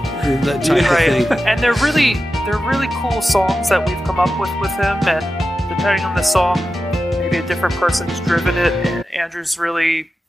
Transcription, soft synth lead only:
0.04 0.63 F5 loud
0.62 0.81 D#5 medium
0.82 1.92 D5 loud
2.34 3.13 A#5 loud
3.12 3.71 F5 loud
3.69 3.87 D#5 medium
3.87 4.65 A#5 loud
4.64 5.23 G5 loud
5.22 5.40 F5 medium
5.42 6.19 A5 loud
6.17 6.39 D#5 medium
6.37 6.76 F5 medium
6.74 6.93 D5 medium
6.94 8.04 C5 medium
8.47 8.82 C5 loud
8.84 9.03 C5 medium

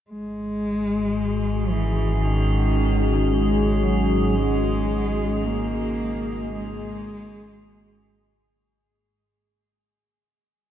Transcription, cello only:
0.09 1.72 G#3 medium
1.71 2.25 E3 medium
2.24 3.32 D#3 medium
3.31 3.84 G#3 medium
3.82 4.37 F#3 medium
4.35 5.46 G#3 loud
5.44 6.53 A#3 medium
6.54 8.10 G#3 medium

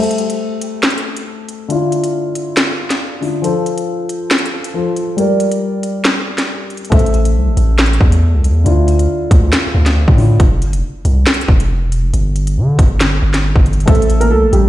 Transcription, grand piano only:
0.00 1.66 A3 medium
0.00 1.66 A4 medium
0.00 1.67 C5 medium
0.00 1.67 E5 medium
1.68 3.18 D3 medium
1.68 3.19 D4 medium
1.68 3.20 E4 medium
1.68 3.20 F4 medium
3.21 3.43 D3 soft
3.21 3.43 D4 soft
3.21 3.44 E4 soft
3.21 3.41 F4 soft
3.42 4.71 F3 medium
3.42 4.71 F4 medium
3.42 4.72 A4 medium
3.42 4.72 C5 medium
4.74 5.18 F3 medium
4.74 5.18 F4 medium
4.74 5.18 A4 soft
4.74 5.18 C5 medium
5.17 6.88 G3 medium
5.17 6.88 G4 medium
5.17 6.89 A#4 medium
5.17 6.89 D5 medium
6.90 8.61 A3 medium
6.90 8.62 A4 medium
6.90 8.62 C5 medium
6.90 8.63 E5 medium
8.64 10.14 D3 medium
8.64 10.15 D4 medium
8.64 10.15 E4 medium
8.64 10.16 F4 medium
10.16 10.39 D3 soft
10.16 10.39 D4 soft
10.16 10.39 E4 soft
10.16 10.40 F4 medium
13.86 14.69 A3 medium
13.86 14.69 A4 medium
13.86 14.69 C5 medium
13.86 14.69 E5 medium

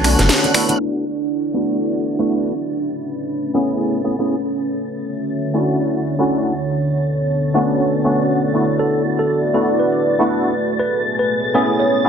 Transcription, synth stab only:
0.04 0.52 A3 loud
0.04 0.52 B3 medium
0.04 0.52 C#4 medium
0.04 0.52 D4 medium
0.04 0.52 F#4 loud
0.54 1.04 A3 medium
0.54 1.04 B3 medium
0.54 1.04 D4 medium
0.54 1.05 E4 medium
0.54 1.05 F#4 medium
1.54 2.15 A3 medium
1.54 2.15 B3 medium
1.54 2.16 D4 medium
1.54 2.16 E4 medium
1.54 2.16 F#4 medium
2.19 2.53 A3 loud
2.19 2.53 B3 medium
2.19 2.53 D4 medium
2.19 2.53 E4 medium
2.19 2.53 F#4 loud
3.54 4.02 A3 medium
3.54 4.02 B3 medium
3.54 4.02 C#4 medium
3.54 4.02 E4 medium
3.54 4.02 G#4 loud
4.04 4.15 A3 medium
4.04 4.16 B3 medium
4.04 4.16 C#4 medium
4.04 4.16 E4 medium
4.04 4.16 G#4 medium
4.19 4.35 A3 medium
4.19 4.35 B3 medium
4.19 4.35 C#4 medium
4.19 4.35 E4 medium
4.19 4.35 G#4 medium
5.54 6.15 A3 medium
5.54 6.15 C#4 medium
5.54 6.16 D4 medium
5.54 6.16 E4 medium
5.54 6.16 F#4 medium
6.19 6.53 A3 loud
6.19 6.53 C#4 medium
6.19 6.53 D4 medium
6.19 6.53 E4 medium
6.19 6.53 F#4 loud
7.54 8.02 A3 loud
7.54 8.02 B3 medium
7.54 8.02 C#4 medium
7.54 8.02 D4 medium
7.54 8.02 F#4 loud
8.04 8.52 A3 medium
8.04 8.52 B3 medium
8.04 8.52 C#4 medium
8.04 8.52 D4 medium
8.04 8.52 F#4 loud
8.54 9.52 A3 medium
8.54 9.52 B3 medium
8.54 9.52 D4 medium
8.54 9.52 E4 medium
8.54 9.52 F#4 medium
9.54 10.15 A3 medium
9.54 10.15 B3 medium
9.54 10.16 D4 medium
9.54 10.16 E4 medium
9.54 10.16 F#4 medium
10.19 10.53 A3 medium
10.19 10.53 B3 medium
10.19 10.53 D4 medium
10.19 10.53 E4 medium
10.19 10.53 F#4 loud
11.54 12.02 A3 medium
11.54 12.02 B3 medium
11.54 12.02 C#4 medium
11.54 12.02 E4 medium
11.54 12.02 G#4 loud
12.04 12.09 A3 medium
12.04 12.09 B3 medium
12.04 12.09 C#4 medium
12.04 12.09 E4 medium
12.04 12.09 G#4 medium

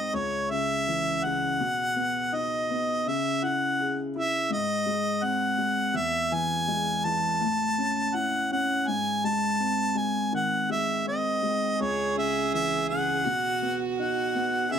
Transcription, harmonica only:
0.00 0.16 D#5 medium
0.15 0.52 C#5 medium
0.51 1.26 E5 medium
1.25 2.36 F#5 medium
2.35 3.10 D#5 medium
3.08 3.45 E5 medium
3.44 4.00 F#5 medium
4.17 4.49 E5 medium
4.53 5.26 D#5 medium
5.25 5.98 F#5 medium
5.97 6.35 E5 medium
6.34 7.06 G#5 medium
7.05 8.17 A5 medium
8.16 8.51 F#5 medium
8.52 8.90 F#5 medium
8.88 9.27 G#5 medium
9.25 9.99 A5 medium
9.97 10.33 G#5 medium
10.35 10.68 F#5 medium
10.71 11.04 E5 medium
11.08 11.83 D#5 medium
11.81 12.17 C#5 medium
12.18 12.51 E5 medium
12.54 12.87 E5 medium
12.89 13.81 F#5 medium
13.98 14.73 F#5 medium
14.72 14.78 E5 medium

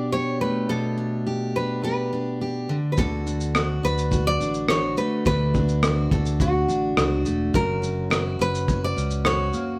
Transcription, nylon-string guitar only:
0.00 0.12 D5 medium
0.12 0.41 C#5 medium
0.41 0.70 B4 medium
0.69 1.58 A4 medium
1.56 1.83 B4 medium
1.84 2.66 B4 medium
2.92 2.98 B4 medium
2.98 3.86 A4 medium
3.85 4.27 B4 medium
4.27 4.70 D5 loud
4.70 4.97 C#5 medium
4.98 5.24 B4 medium
5.27 6.15 B4 loud
6.12 6.41 A4 medium
6.41 7.22 F#4 medium
7.55 8.36 A#4 medium
8.41 8.84 B4 medium
8.84 9.23 D5 loud
9.26 9.79 C#5 loud

